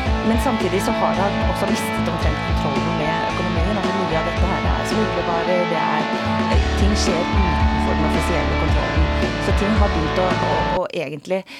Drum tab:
CC |----------------|----------------|----------------|x---x---x---x---|
HH |o---o---o---o---|o---o---o---o---|o---o-----------|----------------|
SD |----o-------o---|----o-------o---|----o--o----oo-o|----o-------o---|
T2 |----------------|----------------|--------------o-|----------------|
BD |o-o-------o-----|o-o-------o-----|o-o-------------|o-o---o-o-------|

CC |x---x---x---x---|
HH |----------------|
SD |----o-------o---|
T2 |----------------|
BD |o-o---o-o-------|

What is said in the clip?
Men samtidig så har det også mistet omtrent kontrollen med økonomien. Altså Mye av dette her er smuglervarer, det er eh, Ting skjer utenfor den offisielle kontrollen. Så ting har begynt å, å, å egentlig